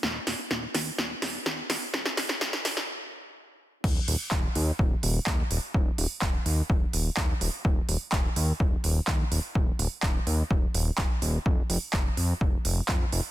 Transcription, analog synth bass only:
\new Staff \with { instrumentName = "Analog synth bass" } { \clef bass \time 4/4 \key f \dorian \tempo 4 = 126 ees,,8 ees,,8 ees,,8 ees,8 ees,,8 ees,,8 ees,8 ees,,8 | ees,,8 ees,,8 ees,,8 ees,8 r2 | ees,,8 ees,,8 ees,,8 ees,8 ees,,8 ees,,8 ees,8 ees,,8 | ees,,8 ees,,8 ees,,8 ees,8 ees,,8 ees,,8 ees,8 ees,,8 |
ees,,8 ees,,8 ees,,8 ees,8 ees,,8 ees,,8 ees,8 ees,,8 | ees,,8 ees,,8 ees,,8 ees,8 ees,,8 ees,,8 ees,,8 ees,,8 | f,,8 f,,8 f,,8 f,8 f,,8 f,,8 f,8 f,,8 | }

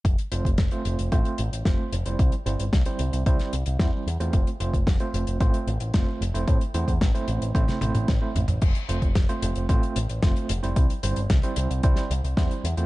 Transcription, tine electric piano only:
\new Staff \with { instrumentName = "Tine electric piano" } { \time 4/4 \key f \lydian \tempo 4 = 112 r8 <a c' f' c''>16 r8 <a c' f' c''>8. <a c' f' c''>8 r8 <a c' f' c''>8 r16 <g c' e' c''>16~ | <g c' e' c''>16 r16 <g c' e' c''>16 r8 <g c' e' c''>8. <g c' e' c''>8 r8 <g c' e' c''>8 r16 <a c' f' c''>16~ | <a c' f' c''>16 r16 <a c' f' c''>16 r8 <a c' f' c''>8. <a c' f' c''>8 r8 <a c' f' c''>8 r16 <a c' e' c''>16~ | <a c' e' c''>16 r16 <a c' e' c''>16 r8 <a c' e' c''>8. <a c' e' c''>8 <a c' e' c''>8 r16 <a c' e' c''>16 r8 |
r8 <a c' f' c''>16 r8 <a c' f' c''>8. <a c' f' c''>8 r8 <a c' f' c''>8 r16 <g c' e' c''>16~ | <g c' e' c''>16 r16 <g c' e' c''>16 r8 <g c' e' c''>8. <g c' e' c''>8 r8 <g c' e' c''>8 r16 <a c' f' c''>16 | }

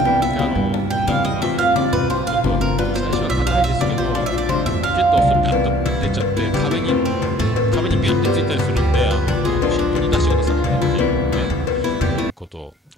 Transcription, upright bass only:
\new Staff \with { instrumentName = "Upright bass" } { \clef bass \time 4/4 \key c \major \tempo 4 = 176 c,4. g,4. f,4~ | f,4. c,4 a,,8 g,,4~ | g,,4. b,,4. bes,,4~ | bes,,4. f,4. c,4~ |
c,4. g,4. f,4~ | f,4. a,4 a,8 g,4~ | g,4. d,4. bes,,4~ | bes,,4. d,4. c,4~ |
c,4. e,4. f,4 | }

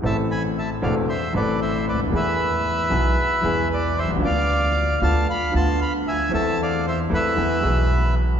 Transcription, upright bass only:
\new Staff \with { instrumentName = "Upright bass" } { \clef bass \time 4/4 \key a \minor \tempo 4 = 114 a,,4~ a,,16. r32 e,,16. r8 r32 a,,4~ a,,32 cis,32 d,32 dis,32 | e,4~ e,16. r32 b,,16. r8 r32 e,4~ e,32 b,,32 c,32 cis,32 | d,4~ d,16. r32 d,16. r8 r32 d,4~ d,16. r32 | e,4~ e,16. r32 e,16. r32 e,16. r32 b,,4~ b,,16. r32 | }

